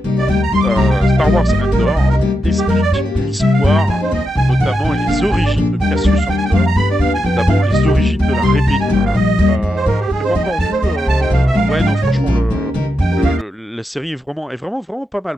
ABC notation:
X:1
M:4/4
L:1/16
Q:"Swing" 1/4=250
K:Cm
V:1 name="Accordion"
z2 d2 g2 b2 (3c'2 d'2 c'2 b2 g2 | (3f2 g2 f2 e2 d2 e2 G2 B2 d2 | e2 B2 z6 G2 B2 d2 | _d2 z6 =e2 f2 g2 b2 |
a2 c2 e2 g2 a2 g2 ^f2 a2 | g2 a2 f2 g2 a2 d2 z4 | g2 B2 d2 f2 (3g2 a2 g2 f2 b2 | =b2 d2 f2 a2 g2 a2 f2 d2 |
e2 G2 z4 g2 b2 c'2 =a2 | b2 a2 g2 f2 e6- e z | [K:Fm] z2 c2 B2 G2 A2 c2 (3e2 g2 a2 | =a2 c2 e2 g2 a2 g2 f2 =e2 |
f2 e2 (3f2 g2 e2 d2 z6 | z8 g4 f2 e2 |]
V:2 name="Steel-string acoustic guitar"
[C,G,B,EG]2 [B,EG]2 [C,G,B,EG]2 z2 [C,G,B,EG]2 z2 [C,G,B,EG]2 z2 | [C,G,B,EG]2 [B,EG]2 [C,G,B,EG]2 z2 [C,G,B,EG]2 z2 [C,G,B,EG]2 z2 | [C,G,B,EG]2 [B,EG]2 [C,G,B,EG]2 z2 [C,G,B,EG]2 z2 [C,G,B,EG]2 z2 | [_D,F,B,FG]2 [B,FG]2 [D,F,B,FG]2 z2 [C,G,B,=EG]2 z2 [C,G,B,EG]2 z2 |
[F,CEA]2 [CEA]2 [F,CEA]2 z2 [F,CEA]2 z2 [F,CEA]2 z2 | [D,F,B,DA]2 [B,DA]2 [D,F,B,DA]2 z2 [D,F,B,DA]2 z2 [D,F,B,DA]2 z2 | [E,G,B,DG]2 [B,DG]2 [E,G,B,DG]2 z2 [E,G,B,DG]2 z2 [E,G,B,DG]2 z2 | [D,F,=B,DG]2 [B,DG]2 [D,F,B,DG]2 z2 [D,F,B,DG]2 z2 [D,F,B,DG]2 z2 |
[C,G,B,EG]2 [B,EG]2 [C,G,B,EG]2 z2 [C,G,B,EG]2 z2 [C,G,B,EG]2 z2 | [C,G,B,EG]2 [B,EG]2 [C,G,B,EG]2 z2 [C,G,B,EG]2 z2 [C,G,B,EG]2 z2 | [K:Fm] [F,CEA]2 z2 [F,CEA]2 z2 [F,CEA]2 [CEA]2 [F,CEA]2 z2 | [F,CE=A]2 z2 [F,CEA]2 z2 [F,CEA]2 [CEA]2 [F,CEA]2 z2 |
[F,A,DFB]2 z2 [F,A,DFB]2 z2 [F,A,DFB]2 [DFB]2 [F,A,DFB]2 z2 | [E,B,DGB]2 z2 [E,B,DGB]2 z2 [E,B,DGB]2 [DGB]2 [E,B,DGB]2 z2 |]
V:3 name="Upright bass" clef=bass
C,,4 D,,4 E,,2 z2 C,,4 | C,,4 B,,,4 G,,,4 B,,,4 | C,,4 D,,4 E,,4 F,,4 | G,,4 A,,4 C,4 G,,4 |
F,,4 E,,2 z2 C,,4 A,,,4 | B,,,4 G,,,4 A,,,4 B,,,4 | E,,4 D,,4 E,,4 F,,4 | G,,4 E,,4 F,,4 G,,4 |
C,,4 D,,4 E,,4 C,,4 | G,,,4 A,,,4 B,,,4 E,,4 | [K:Fm] F,,4 A,,4 G,,4 E,,2 z2 | F,,2 z2 E,,4 D,,4 C,,4 |
B,,,4 A,,,4 C,,4 B,,,4 | E,,4 D,,4 F,,4 E,,4 |]